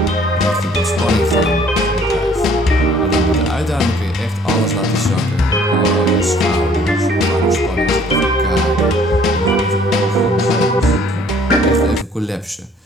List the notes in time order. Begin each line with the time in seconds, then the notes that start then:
0.06 F2 C5 D#5, kick, ride
0.40 G2, kick, snare, hi-hat pedal, ride
0.62 ride
0.74 F2 G#4 D5, kick, ride
0.97 G#4 C5, snare
1.08 D#2 G4 A#4, kick, snare, hi-hat pedal, ride
1.30 F3 G#3 D#4 G4 A#4 D5, ride
1.42 C2 G#4 D5, kick, ride
1.68 G#4 C5
1.76 G#1, kick, snare, hi-hat pedal, ride
1.98 A#4, ride
2.02 G4
2.10 G1, kick, ride
2.34 F4 G#4
2.44 A#1, kick, snare, hi-hat pedal, ride
2.66 D#4, kick, ride
2.71 G4
2.78 C2 D#3 A#3 D4
3.01 C2
3.12 D2, kick, snare, hi-hat pedal, ride
3.34 D#3 A#3 D4, ride
3.46 D#2, kick, ride
3.80 F2, kick, snare, hi-hat pedal, ride
4.14 G2, kick, ride
4.48 G#2 D#3 A#3 D4, kick, snare, hi-hat pedal, ride
4.71 G#2, ride
4.83 A#2, snare
4.94 snare
5.05 floor tom
5.16 C3, snare, hi-hat pedal
5.39 kick, crash
5.51 G#2 G#4 C5, kick
5.72 F#3 C4 D#4
5.84 F#2, kick, snare, hi-hat pedal, ride
6.05 F#3 C4 D#4, ride
6.19 F2 F#4 A#4, kick
6.40 F4 G#4, snare, ride
6.52 D#2, hi-hat pedal
6.74 D#4 F#4, ride
6.86 G2 D4 F4, kick, ride
7.10 D#4 G4
7.20 F2 G4 A#4, kick, snare, hi-hat pedal, ride
7.41 G3 B3 F4 G#4 A#4
7.54 D2 F4 G#4, kick, ride
7.65 B1
7.76 G1 D#4 G4
7.88 A#1 G4 A#4, kick, snare, hi-hat pedal, ride
7.99 G1
8.10 F1 D#3 A#3 D4 G4 C5, ride
8.22 C2, kick, ride
8.56 D2, kick, snare, hi-hat pedal, ride
8.77 F3 G#3 D#4 G4 A#4 D5, ride
8.90 F2 G#4 C5, kick, ride
9.12 F2, kick
9.24 D#2, kick, snare, hi-hat pedal, ride
9.37 A#4
9.45 D#2 G3 B3 F4 G4 A#4 B4
9.58 G2, kick, ride
9.92 G#2, kick, snare, hi-hat pedal, ride
10.15 G3 B3 F4 A#4
10.26 A#2
10.38 snare
10.49 snare
10.60 B2, snare, hi-hat pedal
10.82 D#3 A#3 D4, kick, crash
10.95 G2
11.28 C2 G3 G4, kick, hi-hat pedal, ride
11.50 A#3 C4 D4 D#4 G4, snare, ride
11.62 D2 A#3 A#4, kick, ride
11.96 A#1, kick, hi-hat pedal, ride